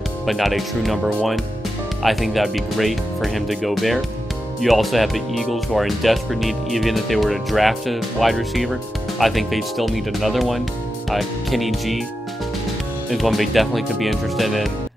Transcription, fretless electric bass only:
\new Staff \with { instrumentName = "Fretless electric bass" } { \clef bass \time 4/4 \key f \dorian \tempo 4 = 113 f,,8 r16 f,,16 r16 f,,16 f,8 r8 g,,8 aes,,8 g,,8 | f,,8 r16 f,,16 r16 f,,16 f,8 f,,8 r8. f,,16 aes,,16 bes,,16 | c,8 r16 c,16 r16 c,16 c8 r8 c,8 ees,8 bes,,8 | c,8 r16 c,16 r16 c,16 c8 c,8 r8. c,16 f,,16 g,,16 |
f,,8 r16 f,,16 r16 f,,16 f,8 r8 g,,8 aes,,8 aes,,8 | bes,,8 r16 bes,,16 r16 bes,,16 bes,8 bes,,8 r8. bes,,16 aes,,16 bes,,16 | des,8 r16 des,16 r16 des,16 des8 r8 f,8 aes,8 aes,,8 | }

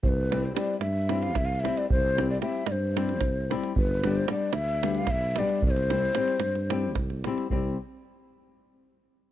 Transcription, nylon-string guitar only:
\new Staff \with { instrumentName = "Nylon-string guitar" } { \time 7/8 \key c \major \tempo 4 = 113 r8 <g c' e' g'>8 <g c' e' g'>8 r8 <g c' e' g'>8 r8 <g c' e' g'>8 | r8 <g c' e' g'>8 <g c' e' g'>8 r8 <g c' e' g'>8 r8 <g c' e' g'>8 | r8 <g b d' g'>8 <g b d' g'>8 r8 <g b d' g'>8 r8 <g b d' g'>8 | r8 <g c' e' g'>8 <g c' e' g'>8 r8 <g c' e' g'>8 r8 <g c' e' g'>8 |
<g c' e' g'>8 r2. | }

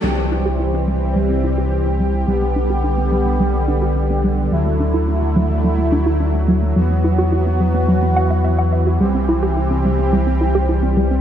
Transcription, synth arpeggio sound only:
\new Staff \with { instrumentName = "Synth arpeggio sound" } { \time 4/4 \key c \lydian \tempo 4 = 107 g16 c'16 e'16 g'16 e'16 c'16 g16 c'16 g16 c'16 e'16 g'16 e'16 c'16 g16 c'16 | g16 b16 d'16 g'16 d'16 b16 g16 b16 g16 b16 d'16 g'16 d'16 b16 g16 b16 | fis16 a16 d'16 e'16 d'16 a16 fis16 a16 fis16 a16 d'16 e'16 d'16 a16 fis16 a16 | fis16 b16 e'16 fis'16 e'16 b16 fis16 b16 fis16 b16 fis''16 e''16 e''16 fis''16 e''16 fis'16 |
g16 c'16 e'16 g'16 e'16 c'16 g16 c'16 g16 c'16 e'16 g'16 e'16 c'16 g16 c'16 | }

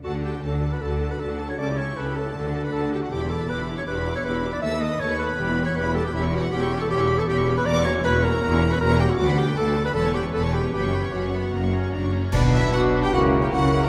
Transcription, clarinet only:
\new Staff \with { instrumentName = "Clarinet" } { \time 4/4 \key d \major \tempo 4 = 157 fis'8 g'8 a'8. b'16 a'8. b'16 a'8. cis''16 | d''8 cis''8 b'8 a'4~ a'16 b'16 a'8 g'16 fis'16 | g'8 a'8 b'8. cis''16 b'8. cis''16 b'8. d''16 | e''8 dis''8 cis''8 b'4~ b'16 cis''16 b'8 a'16 g'16 |
\key b \minor e'8 fis'8 g'8. a'16 g'8. a'16 g'8. b'16 | d''8 cis''8 b'8 ais'4~ ais'16 b'16 ais'8 g'16 fis'16 | fis'8 g'8 a'8. b'16 a'8 g'8 a'8 g'8 | g'4 fis'2~ fis'8 r8 |
d'2 e'2 | }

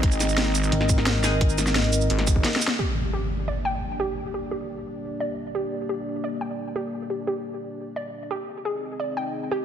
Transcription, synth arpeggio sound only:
\new Staff \with { instrumentName = "Synth arpeggio sound" } { \time 4/4 \key g \phrygian \tempo 4 = 174 r1 | r1 | g'8 r8 g'8 r8 d''8 g''8 r8 g'8 | r8 g'8 g'8 r4. d''8 r8 |
g'8 r8 g'8 r8 d''8 g''8 r8 g'8 | r8 g'8 g'8 r4. d''8 r8 | g'8 r8 aes'8 r8 d''8 g''8 r8 g'8 | }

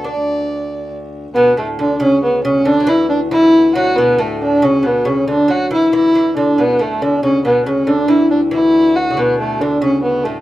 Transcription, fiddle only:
\new Staff \with { instrumentName = "Fiddle" } { \time 6/8 \key d \major \tempo 4. = 92 d''2 r4 | b8 a8 d'8 cis'8 b8 cis'8 | d'8 e'8 d'8 e'4 fis'8 | b8 a8 d'8 cis'8 b8 cis'8 |
d'8 fis'8 e'8 e'4 d'8 | b8 a8 d'8 cis'8 b8 cis'8 | d'8 e'8 d'8 e'4 fis'8 | b8 a8 d'8 cis'8 b8 a8 | }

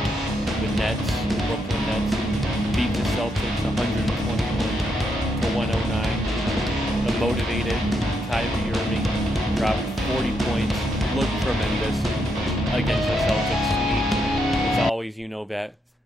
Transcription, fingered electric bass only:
\new Staff \with { instrumentName = "Fingered electric bass" } { \clef bass \time 4/4 \key cis \minor \tempo 4 = 145 cis,,8 cis,,8 d,,16 cis,,16 cis,,16 cis,,16 cis,,16 cis,,16 e,,16 cis,,8 g,,16 r8 | cis,,8 cis,,8 d,,16 cis,,16 cis,,16 cis,,16 cis,,16 cis,,16 e,,16 cis,,8 g,,16 r8 | cis,,8 cis,,8 d,,16 cis,,16 cis,,16 cis,,16 cis,,16 cis,,16 e,,16 cis,,16 gis,,8 cis,,16 e,,16 | cis,,8 cis,,8 d,,16 cis,,16 cis,,16 cis,,16 cis,,16 cis,,16 e,,16 cis,,16 gis,,8 cis,,16 e,,16 |
cis,,8 cis,,8 d,,16 cis,,16 cis,,16 cis,,16 cis,,16 cis,,16 e,,16 cis,,8 g,,16 r8 | cis,,8 cis,,8 d,,16 cis,,16 cis,,16 cis,,16 cis,,16 cis,,16 e,,16 cis,,8 g,,16 r8 | cis,,8 cis,,8 d,,16 cis,,16 cis,,16 cis,,16 cis,,16 cis,,16 e,,16 cis,,16 gis,,8 cis,,16 e,,16 | cis,,8 cis,,8 d,,16 cis,,16 cis,,16 cis,,16 cis,,16 cis,,16 e,,16 cis,,16 gis,,8 cis,,16 e,,16 |
cis,,8 cis,,8 cis,,8 gis,,8 cis,,8 cis,,8 cis,,8 b,,8 | }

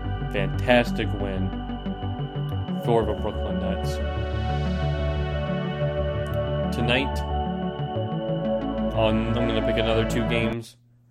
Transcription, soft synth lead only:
\new Staff \with { instrumentName = "Soft synth lead" } { \time 4/4 \key d \major \tempo 4 = 91 r1 | cis''2 d''8 fis''8 e''4 | d''2 fis''8 a''8 fis''4 | cis''2 e''4 d''4 | }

